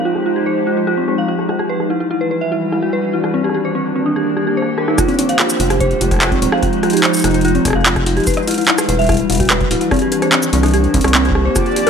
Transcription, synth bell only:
0.05 F4
0.26 F4
0.36 G4
0.46 C5
0.67 F4
0.77 F4
0.87 F4
0.98 C4
1.08 C4
1.18 F5
1.28 F4
1.49 F4
1.59 G4
1.69 B4
1.90 E4
2.00 E4
2.11 E4
2.21 B4
2.31 B4
2.41 E5
2.52 E4
2.72 E4
2.83 F#4
2.93 B4
3.13 E4
3.24 E4
3.34 C4
3.44 G4
3.54 G4
3.65 C5
3.75 C4
3.96 C4
4.06 D4
4.16 G4
4.37 G4
4.47 G4
4.57 C5
4.78 A#4
4.88 D#4
4.98 F4
5.08 C4
5.19 C4
5.29 F5
5.39 F4
5.60 F4
5.70 G4
5.80 C5
6.01 F4
6.11 F4
6.22 F4
6.32 C4
6.42 C4
6.53 F5
6.63 F4
6.83 F4
6.94 G4
7.04 C5
7.24 F4
7.34 F4
7.45 F4
7.55 C4
7.65 C4
7.75 F5
7.86 F4
8.06 F4
8.17 G4
8.27 B4
8.48 E4
8.58 E4
8.68 E4
8.78 B4
8.89 B4
8.99 E5
9.09 E4
9.30 E4
9.40 F#4
9.50 B4
9.71 E4
9.81 E4
9.91 C4
10.02 G4
10.12 G4
10.22 C5
10.33 C4
10.53 C4
10.63 D4
10.74 G4
10.94 C4
11.04 C4
11.15 C4
11.25 G4
11.35 G4
11.45 C5
11.56 F4
11.76 G4
11.87 G4

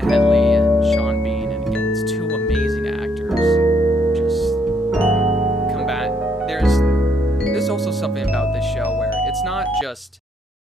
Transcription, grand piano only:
0.01 C#3 F#3 A3 E4
0.07 F#4
3.29 F#3 A#3 C#4 D#4
3.33 F4
4.92 F#3 A3 C4 D#4
4.97 G#4
5.78 A4
6.00 C5
6.21 D#5
6.40 F#5
6.62 G#3 B3 C#4 E4 G#4

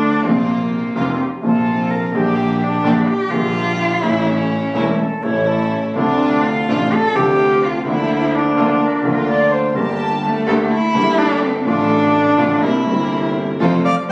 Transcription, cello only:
Already playing: D4
0.26 C4
0.50 A#3
2.61 D4
3.08 G4
3.31 F4
4.03 E4
4.27 C#4
5.95 D4
6.44 F4
6.93 A4
7.16 G4
7.65 F4
7.87 E4
8.36 D4
10.23 A3
10.71 E4
11.18 D4
11.42 C4
11.65 D4
12.62 E4
13.85 F3
14.08 G3

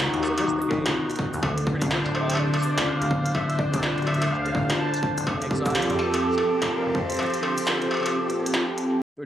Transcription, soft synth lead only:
2.15 C5
2.34 E5
2.39 D5
2.87 F5
3.35 E5
3.59 D5
4.07 E5
4.31 F5
4.79 A5
5.99 A4
6.71 A#4
6.95 C5

